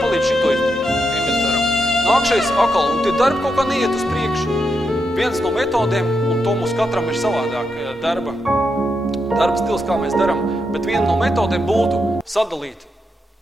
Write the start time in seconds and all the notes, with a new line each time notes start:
Already playing: D#2 A3 C4 F4
0.00 C5
0.44 A3 C4 F4
0.86 C#2 F5
1.27 A#3 C#4 A#4
2.07 A#3 C#4 A#4
2.47 C#5
2.87 A#3 C#4 A#4
3.27 F#2 F#4
3.67 A#3 C#4 F#4
4.07 D#2
4.47 C4 D#4 F#4 G#4
4.88 F2 A4
5.31 C4 D#4 F#4
5.76 A#2 A4
6.21 A#3 C#4 F4
6.65 A#4
7.11 A#3 C#4 F4
8.02 A#3 C#4 F4
8.45 C#2 C#5 G#5 C#6
8.76 G#3 C#4 F4
9.04 G#3 C#4 F4
9.30 G#3 C#4 F4 A#4 F5 A#5
9.59 G#3 C#4 F4
9.87 G#3 C#4 F4
9.93 G#4 G#5
10.12 G#3 C#4 F4 A#4 A#5
10.42 G#3 C#4 F4
10.68 G#3 C#4 F4
10.93 F1 F2 G#4 F5 G#5
11.23 G#3 C#4 F4
11.49 G#3 C#4 F4
11.74 G#3 C#4 F4 C#5 F5
12.02 G#3 C#4 F4